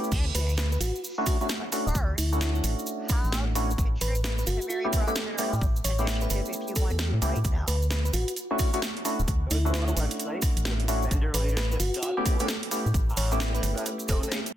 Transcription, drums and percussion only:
0.04 cabasa
0.12 kick, crash, cabasa
0.35 open hi-hat, cabasa
0.49 cabasa
0.58 snare, cabasa
0.72 cabasa
0.81 open hi-hat, cabasa
0.96 cabasa
1.04 cabasa
1.26 kick, cross-stick, open hi-hat, cabasa
1.41 cabasa
1.49 snare, cabasa
1.72 cross-stick, open hi-hat, cabasa
1.87 cabasa
1.95 kick, cabasa
2.18 open hi-hat, cabasa
2.33 cabasa
2.41 snare, cabasa
2.55 cabasa
2.64 open hi-hat, cabasa
2.79 cabasa
2.86 cabasa
3.09 kick, cross-stick, open hi-hat, cabasa
3.24 cabasa
3.32 snare, cabasa
3.55 cross-stick, open hi-hat, cabasa
3.70 cabasa
3.78 kick, cabasa
4.01 open hi-hat, cabasa
4.15 cabasa
4.24 snare, cabasa
4.38 cabasa
4.47 open hi-hat, cabasa
4.61 cabasa
4.70 cabasa
4.93 kick, cross-stick, open hi-hat, cabasa
5.08 cabasa
5.16 snare, cabasa
5.38 cross-stick, open hi-hat, cabasa
5.53 cabasa
5.61 kick, cabasa
5.76 cabasa
5.84 open hi-hat, cabasa
5.98 cabasa
6.07 snare, cabasa
6.21 cabasa
6.30 open hi-hat, cabasa
6.45 cabasa
6.53 cabasa
6.67 cabasa
6.76 kick, cross-stick, open hi-hat, cabasa
6.90 cabasa
6.99 snare, cabasa
7.22 cross-stick, open hi-hat, cabasa
7.36 cabasa
7.44 kick, closed hi-hat, cabasa
7.68 open hi-hat, cabasa
7.82 cabasa
7.91 snare, cabasa
8.05 cabasa
8.13 open hi-hat, cabasa
8.28 closed hi-hat, cabasa
8.36 closed hi-hat, cabasa
8.59 kick, cross-stick, open hi-hat, cabasa
8.73 closed hi-hat, cabasa
8.82 snare, cabasa
8.97 closed hi-hat
9.05 cross-stick, open hi-hat, cabasa
9.19 cabasa
9.28 kick, closed hi-hat, cabasa
9.51 open hi-hat, cabasa
9.66 cabasa
9.74 snare, cabasa
9.88 cabasa
9.97 open hi-hat, cabasa
10.11 closed hi-hat, cabasa
10.20 closed hi-hat, cabasa
10.42 kick, cross-stick, open hi-hat, cabasa
10.57 closed hi-hat, cabasa
10.65 snare, cabasa
10.80 closed hi-hat
10.88 cross-stick, open hi-hat, cabasa
11.02 cabasa
11.11 kick, closed hi-hat, cabasa
11.34 open hi-hat, cabasa
11.48 cabasa
11.57 snare, cabasa
11.71 cabasa
11.80 open hi-hat, cabasa
11.94 closed hi-hat, cabasa
12.02 closed hi-hat, cabasa
12.26 kick, cross-stick, open hi-hat, cabasa
12.39 closed hi-hat, cabasa
12.48 snare, cabasa
12.63 closed hi-hat
12.71 cross-stick, open hi-hat, cabasa
12.86 cabasa
12.94 kick, closed hi-hat, cabasa
13.09 cabasa
13.17 open hi-hat, cabasa
13.31 cabasa
13.40 snare, cabasa
13.55 closed hi-hat, cabasa
13.63 cross-stick, open hi-hat, cabasa
13.77 closed hi-hat, cabasa
13.86 closed hi-hat, cabasa
13.99 cabasa
14.08 kick, cross-stick, open hi-hat, cabasa
14.23 closed hi-hat, cabasa
14.32 snare, cabasa
14.46 closed hi-hat, cabasa

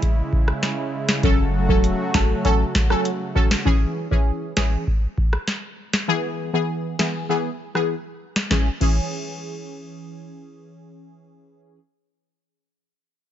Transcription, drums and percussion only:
0.02 kick, closed hi-hat
0.33 kick
0.48 cross-stick
0.63 snare, closed hi-hat
1.09 snare
1.23 kick, closed hi-hat
1.69 kick
1.84 closed hi-hat
2.14 kick, snare
2.45 kick, closed hi-hat
2.75 kick, snare
2.90 cross-stick
3.05 closed hi-hat
3.36 kick
3.51 snare
3.66 kick
4.12 kick
4.57 kick, snare
4.87 kick
5.18 kick
5.33 cross-stick
5.48 snare
5.93 snare
6.99 snare
7.75 cross-stick
8.36 snare
8.51 kick, snare
8.81 kick, crash

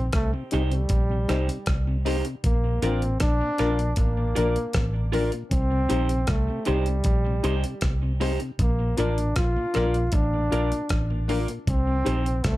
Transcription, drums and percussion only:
0.13 kick, cross-stick, closed hi-hat
0.51 closed hi-hat
0.72 closed hi-hat
0.89 kick, closed hi-hat
1.29 cross-stick, closed hi-hat
1.49 closed hi-hat
1.66 kick, cross-stick, closed hi-hat
2.06 open hi-hat
2.25 closed hi-hat
2.44 kick, closed hi-hat
2.82 closed hi-hat
3.02 closed hi-hat
3.20 kick, cross-stick, closed hi-hat
3.58 cross-stick, closed hi-hat
3.79 closed hi-hat
3.96 kick, closed hi-hat
4.36 closed hi-hat
4.56 closed hi-hat
4.73 kick, cross-stick, closed hi-hat
5.13 open hi-hat
5.32 closed hi-hat
5.51 kick, closed hi-hat
5.90 closed hi-hat
6.09 closed hi-hat
6.27 kick, cross-stick, closed hi-hat
6.65 closed hi-hat
6.86 closed hi-hat
7.04 kick, closed hi-hat
7.44 closed hi-hat
7.64 closed hi-hat
7.81 kick, cross-stick, closed hi-hat
8.21 open hi-hat
8.40 closed hi-hat
8.59 kick, closed hi-hat
8.98 closed hi-hat
9.18 closed hi-hat
9.36 kick, cross-stick, closed hi-hat
9.74 cross-stick, closed hi-hat
9.94 closed hi-hat
10.12 kick, closed hi-hat
10.52 closed hi-hat
10.72 closed hi-hat
10.89 kick, cross-stick, closed hi-hat
11.29 open hi-hat
11.48 closed hi-hat
11.67 kick, closed hi-hat
12.06 closed hi-hat
12.26 closed hi-hat
12.44 kick, cross-stick, closed hi-hat

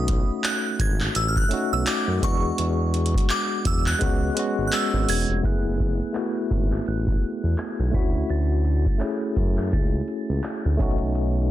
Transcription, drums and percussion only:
0.08 kick, closed hi-hat
0.44 clap, closed hi-hat
0.79 kick, closed hi-hat
1.00 clap
1.15 closed hi-hat
1.36 kick
1.51 closed hi-hat
1.86 clap, closed hi-hat
2.22 kick, closed hi-hat
2.58 closed hi-hat
2.94 closed hi-hat
3.06 closed hi-hat
3.14 kick, closed hi-hat
3.29 clap, closed hi-hat
3.65 kick, closed hi-hat
3.86 clap
4.01 kick, closed hi-hat
4.37 closed hi-hat
4.72 clap, closed hi-hat
5.09 open hi-hat
5.44 kick, closed hi-hat
5.79 kick, closed hi-hat
6.15 clap, closed hi-hat
6.51 kick, closed hi-hat
6.72 clap
6.86 closed hi-hat
7.07 kick
7.22 closed hi-hat
7.58 clap, closed hi-hat
7.94 kick, closed hi-hat
8.29 closed hi-hat
8.65 closed hi-hat
8.86 kick
9.00 clap, closed hi-hat
9.36 kick, closed hi-hat
9.57 clap
9.72 kick, closed hi-hat
10.08 closed hi-hat
10.43 clap, closed hi-hat
10.79 kick, closed hi-hat
11.15 closed hi-hat

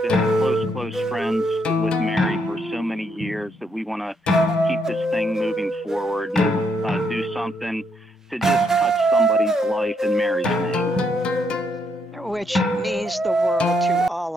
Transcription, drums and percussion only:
0.13 taiko rim, taiko high
0.63 taiko high
2.17 taiko rim, taiko high
3.21 taiko high
4.28 taiko rim, taiko high
6.36 taiko rim, taiko high
6.88 taiko rim, taiko high
8.43 taiko rim, taiko high
10.46 taiko rim, taiko high
10.96 taiko high
12.55 taiko rim, taiko high

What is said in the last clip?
been close, close friends with Mary for so many years that we want to keep this thing moving forward and uh, do something to just touch somebody's life in Mary's name. Which means the world to all